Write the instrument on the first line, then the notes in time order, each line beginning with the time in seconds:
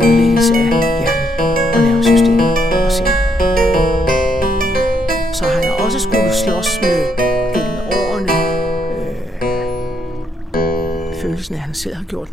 harpsichord
0.01 A#2 G5
0.37 A#3
0.54 F#5
0.71 E3
0.82 E5
1.06 C#4 D5
1.39 E3
1.56 C#5
1.73 A#3
2.05 A#2 E5
2.39 E3
2.56 D5
2.71 F#3
3.06 C#4 C#5
3.40 F#3
3.57 A#4
3.74 E3
4.07 C3 C5
4.42 G3
4.61 D5
4.75 C4
5.09 E4 E5
5.43 C4
5.63 F#5
5.78 G3
6.12 A2 E5
6.47 A3
6.66 D5
6.83 C4 F#4
7.18 B2 D#5
7.55 A3
7.91 B3 F#4
8.28 E3 B3 G4 E5
9.41 B2
10.54 E2